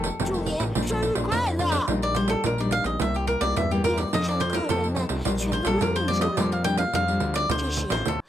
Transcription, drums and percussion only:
0, 0, Header, 1, 2, 480
1, 0, Start_track
1, 0, Key_signature, -2, "major"
1, 0, Tempo, 561798
1, 648, Time_signature, 4, 2, 24, 8
1, 7009, End_track
2, 0, Start_track
2, 0, Title_t, "Pandeiro"
2, 32, Note_on_c, 9, 54, 71
2, 118, Note_off_c, 9, 54, 0
2, 167, Note_on_c, 9, 54, 81
2, 253, Note_off_c, 9, 54, 0
2, 291, Note_on_c, 9, 54, 41
2, 376, Note_off_c, 9, 54, 0
2, 396, Note_on_c, 9, 54, 58
2, 482, Note_off_c, 9, 54, 0
2, 511, Note_on_c, 9, 54, 65
2, 597, Note_off_c, 9, 54, 0
2, 643, Note_on_c, 9, 54, 87
2, 729, Note_off_c, 9, 54, 0
2, 770, Note_on_c, 9, 54, 34
2, 856, Note_off_c, 9, 54, 0
2, 876, Note_on_c, 9, 54, 62
2, 962, Note_off_c, 9, 54, 0
2, 986, Note_on_c, 9, 54, 77
2, 1071, Note_off_c, 9, 54, 0
2, 1125, Note_on_c, 9, 54, 79
2, 1210, Note_off_c, 9, 54, 0
2, 1252, Note_on_c, 9, 54, 38
2, 1337, Note_off_c, 9, 54, 0
2, 1359, Note_on_c, 9, 54, 59
2, 1445, Note_off_c, 9, 54, 0
2, 1468, Note_on_c, 9, 54, 74
2, 1554, Note_off_c, 9, 54, 0
2, 1603, Note_on_c, 9, 54, 82
2, 1688, Note_off_c, 9, 54, 0
2, 1729, Note_on_c, 9, 54, 37
2, 1814, Note_off_c, 9, 54, 0
2, 1833, Note_on_c, 9, 54, 65
2, 1919, Note_off_c, 9, 54, 0
2, 1946, Note_on_c, 9, 54, 74
2, 2031, Note_off_c, 9, 54, 0
2, 2082, Note_on_c, 9, 54, 86
2, 2168, Note_off_c, 9, 54, 0
2, 2206, Note_on_c, 9, 54, 38
2, 2291, Note_off_c, 9, 54, 0
2, 2315, Note_on_c, 9, 54, 62
2, 2400, Note_off_c, 9, 54, 0
2, 2429, Note_on_c, 9, 54, 60
2, 2514, Note_off_c, 9, 54, 0
2, 2559, Note_on_c, 9, 54, 91
2, 2644, Note_off_c, 9, 54, 0
2, 2686, Note_on_c, 9, 54, 37
2, 2771, Note_off_c, 9, 54, 0
2, 2796, Note_on_c, 9, 54, 57
2, 2881, Note_off_c, 9, 54, 0
2, 2912, Note_on_c, 9, 54, 69
2, 2998, Note_off_c, 9, 54, 0
2, 3045, Note_on_c, 9, 54, 79
2, 3130, Note_off_c, 9, 54, 0
2, 3171, Note_on_c, 9, 54, 39
2, 3257, Note_off_c, 9, 54, 0
2, 3282, Note_on_c, 9, 54, 64
2, 3367, Note_off_c, 9, 54, 0
2, 3396, Note_on_c, 9, 54, 69
2, 3482, Note_off_c, 9, 54, 0
2, 3528, Note_on_c, 9, 54, 79
2, 3613, Note_off_c, 9, 54, 0
2, 3653, Note_on_c, 9, 54, 33
2, 3738, Note_off_c, 9, 54, 0
2, 3760, Note_on_c, 9, 54, 68
2, 3846, Note_off_c, 9, 54, 0
2, 3870, Note_on_c, 9, 54, 73
2, 3956, Note_off_c, 9, 54, 0
2, 4006, Note_on_c, 9, 54, 85
2, 4092, Note_off_c, 9, 54, 0
2, 4133, Note_on_c, 9, 54, 41
2, 4219, Note_off_c, 9, 54, 0
2, 4240, Note_on_c, 9, 54, 65
2, 4326, Note_off_c, 9, 54, 0
2, 4350, Note_on_c, 9, 54, 68
2, 4435, Note_off_c, 9, 54, 0
2, 4487, Note_on_c, 9, 54, 88
2, 4573, Note_off_c, 9, 54, 0
2, 4610, Note_on_c, 9, 54, 36
2, 4696, Note_off_c, 9, 54, 0
2, 4715, Note_on_c, 9, 54, 64
2, 4800, Note_off_c, 9, 54, 0
2, 4825, Note_on_c, 9, 54, 76
2, 4910, Note_off_c, 9, 54, 0
2, 4962, Note_on_c, 9, 54, 83
2, 5048, Note_off_c, 9, 54, 0
2, 5088, Note_on_c, 9, 54, 40
2, 5173, Note_off_c, 9, 54, 0
2, 5196, Note_on_c, 9, 54, 57
2, 5281, Note_off_c, 9, 54, 0
2, 5307, Note_on_c, 9, 54, 76
2, 5392, Note_off_c, 9, 54, 0
2, 5442, Note_on_c, 9, 54, 93
2, 5528, Note_off_c, 9, 54, 0
2, 5569, Note_on_c, 9, 54, 36
2, 5655, Note_off_c, 9, 54, 0
2, 5677, Note_on_c, 9, 54, 64
2, 5762, Note_off_c, 9, 54, 0
2, 5788, Note_on_c, 9, 54, 74
2, 5874, Note_off_c, 9, 54, 0
2, 5925, Note_on_c, 9, 54, 75
2, 6010, Note_off_c, 9, 54, 0
2, 6051, Note_on_c, 9, 54, 42
2, 6136, Note_off_c, 9, 54, 0
2, 6154, Note_on_c, 9, 54, 63
2, 6239, Note_off_c, 9, 54, 0
2, 6271, Note_on_c, 9, 54, 64
2, 6356, Note_off_c, 9, 54, 0
2, 6403, Note_on_c, 9, 54, 90
2, 6489, Note_off_c, 9, 54, 0
2, 6528, Note_on_c, 9, 54, 39
2, 6613, Note_off_c, 9, 54, 0
2, 6639, Note_on_c, 9, 54, 61
2, 6725, Note_off_c, 9, 54, 0
2, 6751, Note_on_c, 9, 54, 78
2, 6837, Note_off_c, 9, 54, 0
2, 6882, Note_on_c, 9, 54, 83
2, 6967, Note_off_c, 9, 54, 0
2, 7009, End_track
0, 0, End_of_file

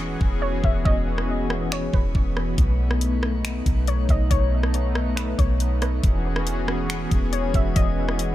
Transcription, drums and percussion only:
0, 0, Header, 1, 2, 480
1, 0, Start_track
1, 0, Key_signature, 4, "major"
1, 0, Tempo, 431655
1, 951, Time_signature, 4, 2, 24, 8
1, 9281, End_track
2, 0, Start_track
2, 0, Title_t, "Drums"
2, 232, Note_on_c, 9, 36, 101
2, 343, Note_off_c, 9, 36, 0
2, 708, Note_on_c, 9, 36, 92
2, 819, Note_off_c, 9, 36, 0
2, 951, Note_on_c, 9, 36, 114
2, 1062, Note_off_c, 9, 36, 0
2, 1313, Note_on_c, 9, 37, 94
2, 1424, Note_off_c, 9, 37, 0
2, 1670, Note_on_c, 9, 37, 96
2, 1781, Note_off_c, 9, 37, 0
2, 1912, Note_on_c, 9, 26, 118
2, 2024, Note_off_c, 9, 26, 0
2, 2152, Note_on_c, 9, 36, 103
2, 2263, Note_off_c, 9, 36, 0
2, 2390, Note_on_c, 9, 36, 92
2, 2501, Note_off_c, 9, 36, 0
2, 2632, Note_on_c, 9, 37, 95
2, 2743, Note_off_c, 9, 37, 0
2, 2870, Note_on_c, 9, 42, 77
2, 2871, Note_on_c, 9, 36, 113
2, 2981, Note_off_c, 9, 42, 0
2, 2982, Note_off_c, 9, 36, 0
2, 3232, Note_on_c, 9, 37, 93
2, 3344, Note_off_c, 9, 37, 0
2, 3350, Note_on_c, 9, 42, 77
2, 3461, Note_off_c, 9, 42, 0
2, 3590, Note_on_c, 9, 37, 99
2, 3701, Note_off_c, 9, 37, 0
2, 3833, Note_on_c, 9, 26, 112
2, 3835, Note_on_c, 9, 42, 77
2, 3944, Note_off_c, 9, 26, 0
2, 3946, Note_off_c, 9, 42, 0
2, 4072, Note_on_c, 9, 36, 101
2, 4072, Note_on_c, 9, 42, 65
2, 4183, Note_off_c, 9, 36, 0
2, 4184, Note_off_c, 9, 42, 0
2, 4309, Note_on_c, 9, 42, 73
2, 4420, Note_off_c, 9, 42, 0
2, 4548, Note_on_c, 9, 36, 95
2, 4550, Note_on_c, 9, 42, 56
2, 4659, Note_off_c, 9, 36, 0
2, 4661, Note_off_c, 9, 42, 0
2, 4790, Note_on_c, 9, 42, 77
2, 4791, Note_on_c, 9, 36, 117
2, 4901, Note_off_c, 9, 42, 0
2, 4902, Note_off_c, 9, 36, 0
2, 5153, Note_on_c, 9, 37, 94
2, 5264, Note_off_c, 9, 37, 0
2, 5271, Note_on_c, 9, 42, 77
2, 5383, Note_off_c, 9, 42, 0
2, 5509, Note_on_c, 9, 37, 97
2, 5620, Note_off_c, 9, 37, 0
2, 5752, Note_on_c, 9, 26, 115
2, 5754, Note_on_c, 9, 42, 82
2, 5863, Note_off_c, 9, 26, 0
2, 5865, Note_off_c, 9, 42, 0
2, 5992, Note_on_c, 9, 36, 103
2, 5992, Note_on_c, 9, 42, 66
2, 6103, Note_off_c, 9, 36, 0
2, 6103, Note_off_c, 9, 42, 0
2, 6229, Note_on_c, 9, 42, 75
2, 6340, Note_off_c, 9, 42, 0
2, 6470, Note_on_c, 9, 42, 57
2, 6473, Note_on_c, 9, 37, 98
2, 6582, Note_off_c, 9, 42, 0
2, 6584, Note_off_c, 9, 37, 0
2, 6711, Note_on_c, 9, 36, 110
2, 6711, Note_on_c, 9, 42, 78
2, 6822, Note_off_c, 9, 42, 0
2, 6823, Note_off_c, 9, 36, 0
2, 7073, Note_on_c, 9, 37, 98
2, 7184, Note_off_c, 9, 37, 0
2, 7191, Note_on_c, 9, 42, 81
2, 7302, Note_off_c, 9, 42, 0
2, 7430, Note_on_c, 9, 37, 97
2, 7541, Note_off_c, 9, 37, 0
2, 7671, Note_on_c, 9, 26, 115
2, 7673, Note_on_c, 9, 42, 75
2, 7782, Note_off_c, 9, 26, 0
2, 7784, Note_off_c, 9, 42, 0
2, 7911, Note_on_c, 9, 36, 100
2, 7911, Note_on_c, 9, 42, 67
2, 8022, Note_off_c, 9, 36, 0
2, 8023, Note_off_c, 9, 42, 0
2, 8148, Note_on_c, 9, 42, 74
2, 8259, Note_off_c, 9, 42, 0
2, 8387, Note_on_c, 9, 36, 91
2, 8388, Note_on_c, 9, 42, 59
2, 8498, Note_off_c, 9, 36, 0
2, 8500, Note_off_c, 9, 42, 0
2, 8629, Note_on_c, 9, 42, 78
2, 8630, Note_on_c, 9, 36, 110
2, 8740, Note_off_c, 9, 42, 0
2, 8741, Note_off_c, 9, 36, 0
2, 8991, Note_on_c, 9, 37, 94
2, 9102, Note_off_c, 9, 37, 0
2, 9109, Note_on_c, 9, 42, 78
2, 9220, Note_off_c, 9, 42, 0
2, 9281, End_track
0, 0, End_of_file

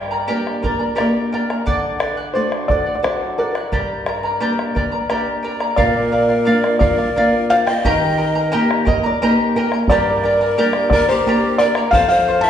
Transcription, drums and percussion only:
0, 0, Header, 1, 2, 480
1, 0, Start_track
1, 0, Key_signature, -2, "minor"
1, 0, Tempo, 688073
1, 1159, Time_signature, 3, 2, 24, 8
1, 4037, Tempo, 682594
1, 8753, End_track
2, 0, Start_track
2, 0, Title_t, "Bombo"
2, 328, Note_on_c, 9, 37, 43
2, 397, Note_off_c, 9, 37, 0
2, 446, Note_on_c, 9, 37, 20
2, 446, Note_on_c, 9, 43, 58
2, 516, Note_off_c, 9, 37, 0
2, 516, Note_off_c, 9, 43, 0
2, 686, Note_on_c, 9, 37, 61
2, 756, Note_off_c, 9, 37, 0
2, 931, Note_on_c, 9, 37, 20
2, 1001, Note_off_c, 9, 37, 0
2, 1047, Note_on_c, 9, 37, 52
2, 1117, Note_off_c, 9, 37, 0
2, 1165, Note_on_c, 9, 43, 62
2, 1235, Note_off_c, 9, 43, 0
2, 1287, Note_on_c, 9, 37, 18
2, 1356, Note_off_c, 9, 37, 0
2, 1397, Note_on_c, 9, 37, 64
2, 1467, Note_off_c, 9, 37, 0
2, 1759, Note_on_c, 9, 37, 54
2, 1828, Note_off_c, 9, 37, 0
2, 1879, Note_on_c, 9, 37, 20
2, 1879, Note_on_c, 9, 43, 65
2, 1949, Note_off_c, 9, 37, 0
2, 1949, Note_off_c, 9, 43, 0
2, 2123, Note_on_c, 9, 37, 67
2, 2193, Note_off_c, 9, 37, 0
2, 2358, Note_on_c, 9, 37, 22
2, 2427, Note_off_c, 9, 37, 0
2, 2478, Note_on_c, 9, 37, 53
2, 2548, Note_off_c, 9, 37, 0
2, 2598, Note_on_c, 9, 37, 22
2, 2598, Note_on_c, 9, 43, 63
2, 2668, Note_off_c, 9, 37, 0
2, 2668, Note_off_c, 9, 43, 0
2, 2835, Note_on_c, 9, 37, 64
2, 2905, Note_off_c, 9, 37, 0
2, 2958, Note_on_c, 9, 37, 23
2, 3028, Note_off_c, 9, 37, 0
2, 3202, Note_on_c, 9, 37, 51
2, 3272, Note_off_c, 9, 37, 0
2, 3321, Note_on_c, 9, 37, 22
2, 3321, Note_on_c, 9, 43, 62
2, 3391, Note_off_c, 9, 37, 0
2, 3391, Note_off_c, 9, 43, 0
2, 3555, Note_on_c, 9, 37, 59
2, 3625, Note_off_c, 9, 37, 0
2, 3910, Note_on_c, 9, 37, 46
2, 3979, Note_off_c, 9, 37, 0
2, 4030, Note_on_c, 9, 37, 23
2, 4030, Note_on_c, 9, 43, 69
2, 4100, Note_off_c, 9, 37, 0
2, 4100, Note_off_c, 9, 43, 0
2, 4275, Note_on_c, 9, 37, 22
2, 4345, Note_off_c, 9, 37, 0
2, 4390, Note_on_c, 9, 37, 27
2, 4460, Note_off_c, 9, 37, 0
2, 4637, Note_on_c, 9, 37, 56
2, 4707, Note_off_c, 9, 37, 0
2, 4755, Note_on_c, 9, 43, 82
2, 4825, Note_off_c, 9, 43, 0
2, 4882, Note_on_c, 9, 37, 23
2, 4952, Note_off_c, 9, 37, 0
2, 5241, Note_on_c, 9, 37, 23
2, 5312, Note_off_c, 9, 37, 0
2, 5364, Note_on_c, 9, 37, 59
2, 5434, Note_off_c, 9, 37, 0
2, 5487, Note_on_c, 9, 37, 23
2, 5487, Note_on_c, 9, 43, 68
2, 5558, Note_off_c, 9, 37, 0
2, 5558, Note_off_c, 9, 43, 0
2, 5728, Note_on_c, 9, 37, 23
2, 5798, Note_off_c, 9, 37, 0
2, 5845, Note_on_c, 9, 37, 24
2, 5915, Note_off_c, 9, 37, 0
2, 6090, Note_on_c, 9, 37, 57
2, 6160, Note_off_c, 9, 37, 0
2, 6205, Note_on_c, 9, 43, 73
2, 6276, Note_off_c, 9, 43, 0
2, 6323, Note_on_c, 9, 37, 21
2, 6393, Note_off_c, 9, 37, 0
2, 6686, Note_on_c, 9, 37, 23
2, 6756, Note_off_c, 9, 37, 0
2, 6801, Note_on_c, 9, 37, 54
2, 6871, Note_off_c, 9, 37, 0
2, 6914, Note_on_c, 9, 37, 20
2, 6914, Note_on_c, 9, 43, 75
2, 6984, Note_off_c, 9, 37, 0
2, 6984, Note_off_c, 9, 43, 0
2, 7161, Note_on_c, 9, 37, 25
2, 7232, Note_off_c, 9, 37, 0
2, 7276, Note_on_c, 9, 37, 24
2, 7347, Note_off_c, 9, 37, 0
2, 7514, Note_on_c, 9, 37, 56
2, 7584, Note_off_c, 9, 37, 0
2, 7636, Note_on_c, 9, 43, 73
2, 7706, Note_off_c, 9, 43, 0
2, 7761, Note_on_c, 9, 37, 24
2, 7832, Note_off_c, 9, 37, 0
2, 8117, Note_on_c, 9, 37, 26
2, 8188, Note_off_c, 9, 37, 0
2, 8231, Note_on_c, 9, 37, 66
2, 8301, Note_off_c, 9, 37, 0
2, 8356, Note_on_c, 9, 37, 24
2, 8356, Note_on_c, 9, 43, 77
2, 8426, Note_off_c, 9, 37, 0
2, 8426, Note_off_c, 9, 43, 0
2, 8753, End_track
0, 0, End_of_file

